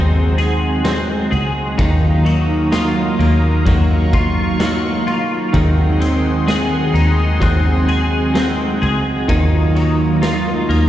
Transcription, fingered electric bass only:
0.00 1.28 D#2 loud
1.32 1.77 C#2 loud
1.79 3.16 D#2 loud
3.19 3.64 D#2 loud
3.66 5.07 D#2 loud
5.07 5.52 C#2 loud
5.54 6.91 D#2 loud
6.94 7.39 D#2 loud
7.42 8.78 D#2 loud
8.82 9.27 C#2 loud
9.29 10.66 D#2 loud
10.69 10.88 D#2 loud

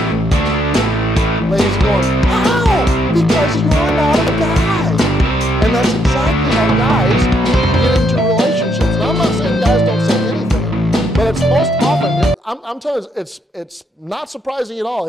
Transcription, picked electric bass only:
0.12 0.31 A1 medium
0.32 0.71 D2 medium
0.76 1.15 A1 medium
1.16 1.36 A1 medium
1.40 1.59 A1 medium
1.61 1.80 G1 medium
1.81 2.20 C2 medium
2.24 2.43 B1 medium
2.46 2.65 A1 medium
2.66 3.06 C2 medium
3.09 3.28 A1 medium
3.31 3.50 A1 medium
3.52 3.71 A1 medium
3.72 4.11 D2 medium
4.16 4.55 A1 medium
4.57 4.77 A1 medium
4.79 4.99 A1 medium
5.02 5.20 G1 medium
5.21 5.60 C2 medium
5.62 5.83 B1 medium
5.86 6.05 A1 medium
6.06 6.26 C2 medium
6.27 6.47 D2 medium
6.49 7.09 A1 medium
7.13 7.52 B1 medium
7.54 7.94 C2 medium
7.97 8.15 A1 medium
8.81 9.54 A1 medium
9.67 10.39 A2 medium
10.51 11.06 A1 medium
11.16 11.34 F1 medium
11.37 11.56 F1 medium
12.23 12.34 F1 medium

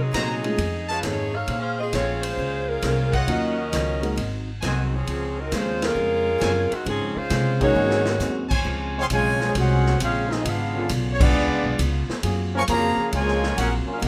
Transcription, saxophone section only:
0.01 0.59 F#3 medium
0.01 0.59 C4 medium
0.01 0.89 D#4 medium
0.01 0.89 G#4 medium
0.88 1.03 G#3 medium
0.88 1.03 C#4 medium
0.88 1.03 F4 medium
0.88 1.03 B4 medium
1.03 1.33 A3 medium
1.03 1.32 D#4 medium
1.03 1.32 G#4 medium
1.03 1.32 C#5 medium
1.33 1.58 D#4 medium
1.33 1.58 A4 medium
1.33 1.58 C#5 medium
1.33 1.58 F5 medium
1.58 1.76 C#4 medium
1.58 1.76 G#4 medium
1.58 1.76 C5 medium
1.58 1.77 F5 medium
1.78 1.92 C4 medium
1.78 1.91 F4 medium
1.78 1.92 G#4 medium
1.78 1.92 D#5 medium
1.93 2.20 G#3 medium
1.93 2.20 C4 medium
1.93 2.20 F4 medium
1.93 2.20 C#5 loud
2.21 2.67 G#3 medium
2.21 2.67 C#4 medium
2.21 2.67 F4 medium
2.21 2.67 C5 loud
2.67 3.12 G#3 medium
2.67 3.12 C#4 medium
2.67 3.12 F4 medium
2.67 3.12 A#4 loud
3.14 3.27 G#3 medium
3.14 3.27 C4 medium
3.14 3.28 F4 medium
3.14 3.27 C#5 medium
3.28 4.37 C#4 medium
3.28 4.38 F#4 medium
3.28 4.37 A#4 medium
3.28 4.38 D#5 medium
4.64 4.91 D#3 medium
4.64 4.91 G#3 medium
4.64 4.91 C4 medium
4.64 4.91 F#4 medium
4.92 5.37 F3 medium
4.92 5.37 C4 medium
4.92 5.37 C#4 medium
4.92 5.37 G#4 medium
5.38 5.52 F#3 medium
5.38 5.52 C4 medium
5.38 5.52 D#4 medium
5.38 5.52 A#4 medium
5.52 5.82 G#3 medium
5.52 5.82 C#4 medium
5.52 5.82 F4 medium
5.52 5.82 C5 loud
5.83 6.71 G#3 loud
5.83 6.72 C#4 loud
5.83 6.72 F4 medium
5.83 6.72 A#4 loud
6.72 6.86 D#3 medium
6.72 6.86 G#3 medium
6.72 6.86 C4 medium
6.72 6.86 F#4 medium
6.87 7.15 F3 medium
6.87 7.15 C4 medium
6.87 7.15 C#4 medium
6.87 7.15 G#4 loud
7.16 7.61 G#3 loud
7.16 7.61 C#4 loud
7.16 7.61 F4 medium
7.16 7.61 C5 loud
7.62 8.47 G#3 medium
7.62 8.47 D#4 loud
7.62 8.47 F#4 medium
7.62 8.47 C#5 loud

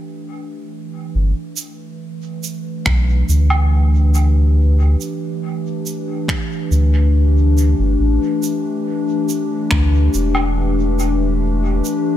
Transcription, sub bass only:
1.15 1.34 G1 loud
2.86 3.24 B1 medium
3.29 4.96 D2 loud
6.71 7.75 D2 medium
7.79 7.97 G1 medium
8.00 8.19 A1 loud
9.71 10.09 D2 medium
10.14 11.82 E1 loud

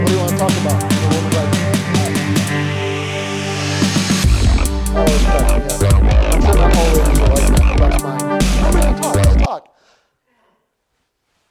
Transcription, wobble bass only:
4.24 4.43 G1 loud
4.45 4.64 F1 medium
5.07 5.26 G1 loud
5.28 5.37 G1 loud
5.39 5.58 G1 loud
5.81 6.00 G2 medium
6.01 6.41 G#1 medium
6.43 6.51 D2 loud
6.53 6.93 G1 loud
6.95 7.35 G#1 medium
7.36 7.56 G1 loud
7.57 7.76 G1 loud
7.78 7.97 F1 medium
8.40 8.60 G1 loud
8.61 8.70 G1 loud
8.72 8.91 G1 loud
9.14 9.33 G2 loud
9.35 9.46 G#1 loud

